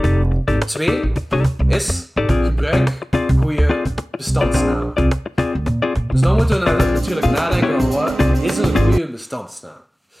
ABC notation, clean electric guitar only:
X:1
M:4/4
L:1/16
Q:"Swing 16ths" 1/4=106
K:Bb
V:1 name="Clean electric guitar"
[EGAd] z2 [EGAd] z2 [EGAd] z2 [EGAd] z4 z [EGAd] | [CF_Ad] z2 [CFAd] z2 [CFAd] z3 [CFAd] z4 [CFAd] | [CF_Ad] z2 [CFAd] z2 [CFAd] z2 [CFAd] z4 z [CFAd] | [CF_Ad] z2 [CFAf] z2 [CFAd] z3 [CFAd] z3 [CFAd] z |]